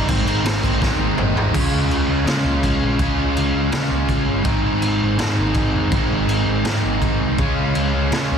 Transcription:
0.08 0.22 G#1 loud
0.08 0.25 G#2 medium
0.08 0.26 D#3 medium
0.08 0.26 G#3 loud
0.08 0.27 C4 medium
0.08 0.28 D#4 loud
0.08 kick loud
0.08 crash loud
0.25 0.39 G#1 loud
0.25 0.43 G#2 medium
0.25 0.44 D#3 loud
0.25 0.44 G#3 loud
0.25 0.45 C4 loud
0.25 0.45 D#4 loud
0.25 crash medium
0.43 0.57 G#1 medium
0.43 0.61 G#2 loud
0.43 0.61 D#3 loud
0.43 0.62 G#3 loud
0.43 0.63 C4 loud
0.43 0.63 D#4 loud
0.43 snare loud
0.43 crash medium
0.62 0.77 G#1 loud
0.62 0.79 G#2 medium
0.62 0.79 D#3 medium
0.62 0.80 G#3 medium
0.62 0.80 C4 medium
0.62 0.81 D#4 loud
0.62 kick medium
0.62 crash medium
0.80 0.94 G#1 loud
0.80 0.98 G#2 medium
0.80 0.98 D#3 loud
0.80 0.99 G#3 loud
0.80 0.99 C4 loud
0.80 0.99 D#4 loud
0.80 kick loud
0.80 snare medium
0.98 1.12 G#1 loud
0.98 1.16 G#2 medium
0.98 1.16 D#3 medium
0.98 1.17 G#3 medium
0.98 1.17 C4 medium
0.98 1.17 D#4 loud
1.17 1.31 G#1 medium
1.17 1.34 G#2 medium
1.17 1.35 D#3 loud
1.17 1.35 G#3 medium
1.17 1.36 C4 loud
1.17 1.36 D#4 loud
1.17 mid tom loud
1.35 1.49 G#1 medium
1.35 1.53 G#2 medium
1.35 1.52 D#3 medium
1.35 1.52 G#3 medium
1.35 1.54 C4 medium
1.35 1.54 D#4 loud
1.35 floor tom medium
1.52 1.71 C#2 medium
1.52 2.24 C#3 medium
1.52 2.26 G#3 medium
1.52 2.27 C#4 medium
1.52 2.28 F4 medium
1.52 kick loud
1.52 crash loud
1.52 crash medium
1.72 1.89 C#2 medium
1.90 2.07 C#2 medium
1.90 crash medium
2.09 2.25 C#2 medium
2.24 2.98 C#3 medium
2.24 2.44 C#3 medium
2.24 3.01 G#3 medium
2.24 2.99 C#4 medium
2.24 2.99 F4 medium
2.24 snare loud
2.24 crash medium
2.45 2.62 C#2 loud
2.63 2.80 C#2 medium
2.63 kick medium
2.63 crash medium
2.82 2.99 A#1 medium
2.99 3.16 C#2 medium
2.99 3.69 C#3 medium
2.99 3.71 G#3 medium
2.99 3.72 C#4 medium
2.99 3.73 F4 loud
2.99 kick loud
2.99 crash medium
3.18 3.35 C#2 loud
3.37 3.54 C#2 medium
3.37 crash medium
3.54 3.71 C#2 loud
3.70 4.43 C#3 medium
3.70 3.90 C#3 medium
3.70 4.44 G#3 medium
3.70 4.45 C#4 medium
3.70 4.46 F4 medium
3.70 snare loud
3.70 crash medium
3.91 4.08 C#2 loud
4.09 4.26 C#2 medium
4.09 kick medium
4.09 crash medium
4.28 4.44 G1 medium
4.42 4.62 G#1 medium
4.42 5.18 G#2 medium
4.42 5.17 D#3 medium
4.42 5.19 G#3 medium
4.42 5.20 C4 medium
4.42 kick loud
4.42 crash medium
4.46 5.20 D#4 loud
4.65 4.82 G#1 medium
4.82 5.00 G#1 medium
4.82 crash medium
5.03 5.19 G#1 medium
5.18 5.91 G#2 medium
5.18 5.37 G#2 medium
5.18 5.91 D#3 medium
5.18 5.94 G#3 medium
5.18 5.92 C4 medium
5.18 5.92 D#4 medium
5.18 snare loud
5.18 crash medium
5.39 5.54 G#1 loud
5.54 5.72 G#1 medium
5.54 kick medium
5.54 crash medium
5.74 5.91 F1 medium
5.92 6.09 G#1 medium
5.92 6.65 G#2 medium
5.92 6.65 D#3 medium
5.92 6.67 G#3 medium
5.92 6.66 C4 medium
5.92 kick loud
5.92 crash medium
5.96 6.66 D#4 loud
6.11 6.27 G#1 medium
6.27 6.45 G#1 medium
6.27 crash medium
6.46 6.63 G#1 medium
6.65 6.82 G#2 medium
6.65 7.38 G#2 medium
6.65 7.38 D#3 medium
6.65 7.40 G#3 medium
6.65 7.39 C4 medium
6.65 snare loud
6.65 crash medium
6.69 7.39 D#4 medium
6.84 7.01 G#1 loud
7.02 7.19 G#1 medium
7.02 kick medium
7.02 crash medium
7.21 7.37 C2 medium
7.38 7.55 C#2 medium
7.38 8.12 C#3 medium
7.38 8.13 G#3 medium
7.38 8.14 C#4 medium
7.38 8.15 F4 medium
7.38 kick loud
7.38 crash medium
7.58 7.74 C#2 medium
7.75 7.92 C#2 medium
7.75 crash medium
7.95 8.11 C#2 loud
8.11 8.28 C#3 medium
8.11 8.37 C#3 medium
8.11 8.37 G#3 medium
8.11 8.37 C#4 medium
8.11 snare loud
8.11 crash medium
8.15 8.37 F4 medium
8.32 8.37 C#2 loud

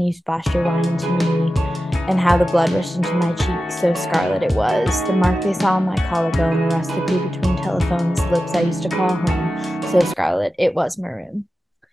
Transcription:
0.46 1.92 C#3 medium
0.46 1.93 E3 medium
0.46 1.94 G#3 medium
0.46 1.95 D#4 medium
0.46 kick loud
0.46 closed hi-hat medium
0.65 0.83 E4 soft
0.65 0.82 G#4 medium
0.84 closed hi-hat medium
1.02 1.38 G#4 soft
1.02 1.37 B4 medium
1.02 snare soft
1.02 closed hi-hat soft
1.20 snare loud
1.20 closed hi-hat medium
1.56 1.74 A4 soft
1.56 1.74 C#5 medium
1.56 kick medium
1.56 closed hi-hat medium
1.75 closed hi-hat soft
1.92 3.03 C#3 medium
1.92 3.03 E3 medium
1.92 3.02 D#4 medium
1.92 kick medium
1.92 closed hi-hat medium
2.11 closed hi-hat soft
2.29 2.65 A4 medium
2.29 2.65 C#5 medium
2.29 kick medium
2.29 closed hi-hat medium
2.48 closed hi-hat soft
2.67 snare medium
2.67 closed hi-hat medium
3.03 3.38 E3 soft
3.03 3.40 G#3 soft
3.03 3.40 D#4 soft
3.03 3.21 G#4 soft
3.03 3.21 B4 medium
3.03 closed hi-hat medium
3.22 closed hi-hat soft
3.39 4.86 D#3 medium
3.39 4.86 A3 medium
3.39 4.88 C#4 medium
3.39 3.58 F#4 medium
3.39 4.87 F#4 medium
3.39 3.58 A4 medium
3.39 kick loud
3.39 closed hi-hat medium
3.77 closed hi-hat medium
3.95 4.13 A4 medium
3.95 4.13 C#5 medium
3.95 snare soft
3.95 closed hi-hat soft
4.14 4.31 F#4 medium
4.14 4.31 B4 medium
4.14 snare loud
4.14 closed hi-hat medium
4.50 kick medium
4.50 closed hi-hat medium
4.69 4.87 F#4 medium
4.69 4.87 A4 medium
4.69 closed hi-hat soft
4.86 6.02 D#3 medium
4.86 5.97 A3 medium
4.86 5.98 C#4 medium
4.86 5.23 D#4 medium
4.86 5.96 F#4 medium
4.86 5.23 G#4 medium
4.86 kick medium
4.86 closed hi-hat medium
5.05 closed hi-hat soft
5.24 5.42 D#4 soft
5.24 5.41 F#4 medium
5.24 kick medium
5.24 closed hi-hat medium
5.42 closed hi-hat soft
5.60 snare medium
5.60 closed hi-hat medium
5.97 6.35 A3 soft
5.97 6.35 C#4 soft
5.97 6.34 F#4 soft
5.97 kick medium
5.97 closed hi-hat medium
6.15 closed hi-hat soft
6.32 7.79 C#3 medium
6.32 8.49 E3 medium
6.32 7.80 E3 medium
6.32 7.81 G#3 medium
6.32 8.51 C#4 medium
6.32 8.50 G#4 medium
6.32 kick loud
6.32 closed hi-hat medium
6.36 7.82 D#4 medium
6.36 8.51 D#4 medium
6.52 6.70 E4 medium
6.52 6.69 G#4 medium
6.71 closed hi-hat medium
6.89 7.25 G#4 soft
6.89 7.24 B4 medium
6.89 snare soft
6.89 closed hi-hat soft
7.08 snare loud
7.08 closed hi-hat medium
7.43 7.62 A4 medium
7.43 7.62 C#5 medium
7.43 kick medium
7.43 closed hi-hat medium
7.63 closed hi-hat soft
7.80 8.91 C#3 medium
7.80 8.91 E3 medium
7.80 8.91 D#4 medium
7.80 kick medium
7.80 closed hi-hat medium
7.99 closed hi-hat soft
8.17 8.53 A4 medium
8.17 8.53 C#5 medium
8.17 kick medium
8.17 closed hi-hat medium
8.35 closed hi-hat soft
8.52 9.25 E3 soft
8.52 9.27 G#3 soft
8.52 9.27 C#4 soft
8.52 9.28 D#4 medium
8.52 snare loud
8.52 closed hi-hat medium
8.91 9.27 E3 soft
8.91 9.28 G#3 soft
8.91 9.27 D#4 medium
8.91 9.09 G#4 soft
8.91 9.09 B4 medium
8.91 closed hi-hat medium
9.09 closed hi-hat soft
9.26 10.14 D#3 medium
9.26 9.33 E3 medium
9.26 10.14 A3 medium
9.26 10.14 C#4 medium
9.26 9.45 F#4 medium
9.26 9.45 A4 medium
9.26 kick loud
9.26 closed hi-hat medium
9.30 10.14 F#3 medium
9.30 10.14 D#4 medium
9.30 10.14 F#4 medium
9.64 closed hi-hat medium
9.82 10.01 A4 medium
9.82 10.00 C#5 medium
9.82 snare soft
9.82 closed hi-hat soft
10.01 10.14 F#4 medium
10.01 10.14 B4 medium
10.01 snare loud
10.01 closed hi-hat medium

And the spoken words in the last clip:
you splashed your wine into me and how the blood rushed into my cheek so scarlet it was. The mark they saw on my collarbone, the rust that grew between telephones, the lips I used to call home, so scarlet it was maroon.